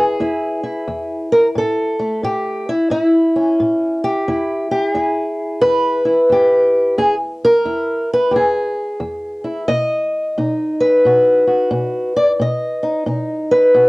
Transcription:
0.00 0.15 E2 medium
0.00 0.20 E4 soft
0.00 1.31 G#4 medium
0.20 0.83 E2 medium
0.20 0.63 E4 medium
0.64 1.99 E4 soft
0.88 1.51 E2 medium
1.32 1.47 A#4 loud
1.55 2.18 A2 medium
1.55 2.24 A4 medium
1.99 2.67 A3 soft
2.23 2.86 A2 medium
2.23 2.67 G4 medium
2.69 2.90 E4 medium
2.90 3.53 A2 medium
2.90 4.27 E4 medium
3.36 4.03 C#4 medium
3.60 4.22 A2 medium
4.04 4.71 G4 medium
4.28 4.90 E2 medium
4.28 4.95 E4 soft
4.71 4.91 G4 medium
4.91 5.57 E2 medium
4.91 6.04 E4 soft
4.91 6.06 G#4 medium
5.62 6.25 E2 medium
5.62 6.98 B4 loud
6.05 6.95 E4 soft
6.30 6.93 E2 medium
6.30 6.99 G4 medium
6.98 7.61 E2 medium
6.98 7.14 G#4 medium
7.45 8.11 A#4 loud
7.65 8.29 E2 medium
7.65 8.29 E4 soft
8.13 8.35 B4 medium
8.31 8.96 E2 medium
8.31 8.35 G4 medium
8.36 9.68 G#4 medium
9.00 9.64 E2 medium
9.44 9.66 E4 soft
9.68 10.32 B2 medium
9.68 11.05 D#5 loud
10.38 11.01 B2 medium
10.38 12.39 D#4 soft
10.80 12.84 B4 medium
11.05 11.68 B2 medium
11.05 11.46 F#4 medium
11.47 12.16 F#4 soft
11.71 12.35 B2 medium
12.16 12.31 D5 medium
12.39 13.03 B2 medium
12.39 13.75 D#5 medium
12.83 13.05 D#4 medium
13.06 13.71 B2 medium
13.06 13.88 D#4 soft
13.51 13.88 B4 medium
13.74 13.88 B2 medium
13.74 13.88 F#4 medium

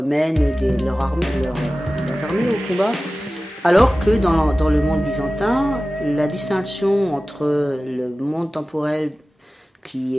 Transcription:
0.36 1.42 C2 loud
0.36 2.06 C3 medium
0.36 3.76 D3 medium
0.36 3.76 G3 medium
0.36 0.58 D#5 loud
0.36 kick loud
0.36 closed hi-hat medium
0.36 riser medium
0.58 0.81 D5 loud
0.58 0.62 D#5 medium
0.58 closed hi-hat soft
0.69 high conga medium
0.69 low conga medium
0.79 1.23 C5 loud
0.79 closed hi-hat medium
1.00 closed hi-hat medium
1.00 high conga medium
1.22 1.43 D5 loud
1.22 snare loud
1.22 closed hi-hat medium
1.34 closed hi-hat soft
1.34 high conga medium
1.43 1.85 G1 medium
1.43 1.49 D5 loud
1.43 closed hi-hat medium
1.55 snare soft
1.65 2.09 D#5 loud
1.65 closed hi-hat medium
1.65 high conga medium
1.86 2.28 G1 medium
1.86 kick medium
1.86 low conga medium
1.98 closed hi-hat medium
1.98 high conga medium
2.07 3.77 G4 medium
2.07 2.30 D5 loud
2.07 closed hi-hat medium
2.29 2.71 C2 loud
2.29 2.51 C5 medium
2.29 closed hi-hat medium
2.41 high conga medium
2.41 low conga loud
2.50 3.36 A#4 medium
2.50 closed hi-hat medium
2.72 closed hi-hat medium
2.94 snare loud
2.94 closed hi-hat medium
3.05 closed hi-hat soft
3.05 high conga loud
3.15 3.78 C2 loud
3.15 closed hi-hat medium
3.27 kick loud
3.36 closed hi-hat medium
3.36 high conga medium
3.58 kick medium
3.70 closed hi-hat medium
3.70 high conga medium
3.79 5.04 C2 loud
3.79 7.98 C3 medium
3.79 7.98 D3 medium
3.79 7.98 G3 medium
3.79 7.98 D#5 loud
3.79 kick loud
3.79 snare loud
3.79 clap medium
3.79 impact medium

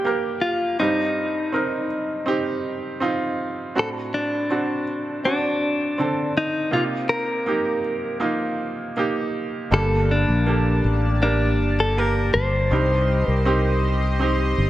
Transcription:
0.00 0.05 A#3 medium
0.00 0.05 G4 soft
0.00 0.45 G4 medium
0.00 0.06 A#4 medium
0.00 0.81 C5 medium
0.05 0.75 A#3 medium
0.05 0.76 G4 soft
0.05 0.76 A#4 medium
0.41 0.79 F4 medium
0.79 1.87 G2 soft
0.79 1.50 C4 medium
0.79 3.35 D#4 medium
0.79 1.50 D#4 soft
0.79 1.51 G4 medium
1.52 2.24 C4 medium
1.52 2.24 D#4 soft
1.52 2.24 A#4 medium
2.26 2.97 C4 medium
2.26 2.98 D#4 medium
2.26 2.98 G4 medium
3.00 3.71 C4 medium
3.00 3.72 D#4 medium
3.00 3.72 F4 medium
3.75 4.83 A2 soft
3.75 4.46 C4 medium
3.75 4.46 D4 soft
3.75 4.47 F#4 medium
3.75 3.89 A4 medium
4.14 5.24 D4 medium
4.50 5.20 C4 medium
4.50 5.21 D4 medium
4.50 5.21 F#4 medium
5.25 5.95 C4 soft
5.25 6.37 D4 medium
5.25 5.95 D4 soft
5.25 5.96 F#4 medium
5.98 6.69 D3 soft
5.98 6.68 C4 medium
5.98 6.69 A4 medium
6.37 6.73 D#4 medium
6.71 7.80 C3 soft
6.71 7.42 A#3 medium
6.71 7.43 D#4 soft
6.71 7.43 F4 medium
6.71 6.83 F4 medium
7.09 8.17 A#4 medium
7.46 8.17 A#3 medium
7.46 8.18 D#4 medium
7.46 8.18 G4 medium
8.20 8.91 A#3 medium
8.20 8.92 D#4 medium
8.20 8.92 F4 medium
8.97 9.68 A#3 medium
8.97 9.68 D#4 medium
8.97 9.69 G4 medium
9.71 10.24 G1 medium
9.71 10.80 G2 soft
9.71 10.80 D3 soft
9.71 10.42 A#3 medium
9.71 12.69 A#3 medium
9.71 10.43 G4 soft
9.71 14.69 G4 medium
9.71 10.43 A4 medium
9.71 10.11 A4 medium
9.71 12.68 D5 medium
9.71 12.68 A5 medium
10.11 11.21 D4 medium
10.28 10.80 A#1 medium
10.46 11.18 A#3 medium
10.46 11.19 G4 soft
10.46 11.19 A4 medium
10.84 11.60 A1 medium
11.22 11.93 A#3 medium
11.22 11.80 D4 medium
11.22 11.94 G4 soft
11.22 11.94 A#4 medium
11.60 12.30 G1 medium
11.80 11.98 A4 medium
11.97 12.68 A#3 soft
11.97 12.68 G4 soft
11.97 12.33 A#4 medium
11.97 12.68 A#4 medium
12.34 12.69 G1 medium
12.34 13.31 C5 medium
12.71 13.23 C2 medium
12.71 13.79 G2 soft
12.71 13.41 C4 medium
12.71 13.42 D#4 soft
12.71 13.42 G4 medium
12.71 14.69 C5 medium
12.71 14.69 D#5 medium
12.71 14.69 C6 medium
13.28 14.53 C2 medium
13.28 13.79 A#4 medium
13.46 14.16 C4 medium
13.46 14.17 D#4 medium
13.46 14.17 G4 medium
14.19 14.57 C4 medium
14.19 14.57 D#4 medium
14.19 14.58 G4 medium
14.58 14.69 G1 medium

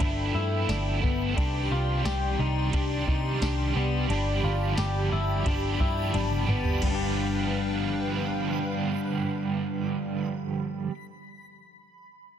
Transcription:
0.00 0.31 G1 loud
0.00 1.02 F3 medium
0.00 1.03 A3 medium
0.00 1.03 B3 medium
0.00 0.35 D4 medium
0.00 1.33 A4 medium
0.00 0.48 B4 medium
0.00 1.16 D5 medium
0.00 1.33 E5 medium
0.00 1.33 G5 medium
0.00 1.33 B5 medium
0.00 kick medium
0.00 ride medium
0.05 1.00 E4 medium
0.34 0.65 G2 loud
0.34 0.69 E4 medium
0.69 0.99 G1 loud
0.69 1.02 D4 medium
0.69 snare loud
0.69 ride medium
0.69 tambourine medium
1.02 1.33 G1 loud
1.02 1.38 A3 medium
1.02 1.36 B3 medium
1.02 1.37 B3 medium
1.02 1.36 E4 medium
1.02 kick medium
1.07 1.36 F3 soft
1.34 1.67 C2 loud
1.34 2.72 C3 medium
1.34 2.70 D#3 medium
1.34 1.71 D4 loud
1.34 6.79 G4 medium
1.34 6.78 D5 medium
1.34 4.07 G5 medium
1.34 4.07 C6 medium
1.34 kick loud
1.34 ride medium
1.39 2.73 G3 medium
1.39 2.75 D4 medium
1.43 2.77 G4 loud
1.71 2.01 C2 medium
1.71 2.05 F4 medium
2.05 2.35 C2 loud
2.05 2.40 G4 medium
2.05 snare loud
2.05 ride medium
2.05 tambourine medium
2.39 2.69 C2 loud
2.39 2.73 D#4 medium
2.71 3.03 C2 loud
2.71 3.75 D#3 medium
2.71 3.79 G3 medium
2.71 3.07 D4 medium
2.71 kick medium
2.71 ride medium
2.76 3.77 D4 medium
2.76 3.73 G4 medium
3.07 3.37 C3 loud
3.07 3.42 D#4 medium
3.07 kick loud
3.41 3.72 C2 loud
3.41 3.76 D4 medium
3.41 4.40 A5 medium
3.41 snare loud
3.41 ride medium
3.41 tambourine medium
3.74 4.06 C2 loud
3.74 4.10 B3 medium
3.74 4.10 D4 medium
3.74 4.09 G4 medium
3.79 4.12 G3 medium
4.07 4.40 G1 loud
4.07 5.45 G2 medium
4.07 6.82 D3 medium
4.07 4.44 D4 medium
4.07 6.80 G5 medium
4.07 6.80 B5 medium
4.07 5.25 B5 medium
4.07 ride medium
4.11 5.44 F3 medium
4.11 5.46 G3 medium
4.11 5.48 B3 medium
4.16 5.49 G4 medium
4.44 4.74 G1 medium
4.44 4.78 F4 medium
4.78 5.08 G1 loud
4.78 5.12 G4 medium
4.78 5.93 A5 medium
4.78 snare loud
4.78 ride medium
4.78 tambourine medium
5.12 5.42 G1 loud
5.12 5.46 E4 medium
5.44 5.76 G1 loud
5.44 6.50 F3 medium
5.44 6.50 G3 medium
5.44 5.80 D4 medium
5.44 6.61 B5 medium
5.44 kick medium
5.44 ride medium
5.48 6.48 B3 medium
5.48 6.46 G4 medium
5.80 6.10 G2 loud
5.80 6.14 E4 medium
5.80 kick loud
6.14 6.44 G1 loud
6.14 6.48 D4 medium
6.14 high tom medium
6.14 ride medium
6.31 mid tom medium
6.47 6.78 G1 loud
6.47 6.84 G3 medium
6.47 6.83 B3 medium
6.47 6.82 G4 medium
6.47 mid tom medium
6.52 6.83 F3 medium
6.65 floor tom loud
6.80 10.84 G1 loud
6.80 10.86 G2 medium
6.80 10.88 D3 medium
6.80 10.90 F3 medium
6.80 10.85 G3 medium
6.80 10.31 D4 medium
6.80 10.31 B4 medium
6.80 10.31 F5 medium
6.80 10.31 G5 medium
6.80 10.31 B5 medium
6.80 kick loud
6.80 crash medium
6.85 10.91 G3 medium
6.85 10.93 B3 medium
6.85 6.90 B3 medium
6.85 10.94 G4 medium
6.91 10.93 D4 medium
6.91 10.97 G4 medium

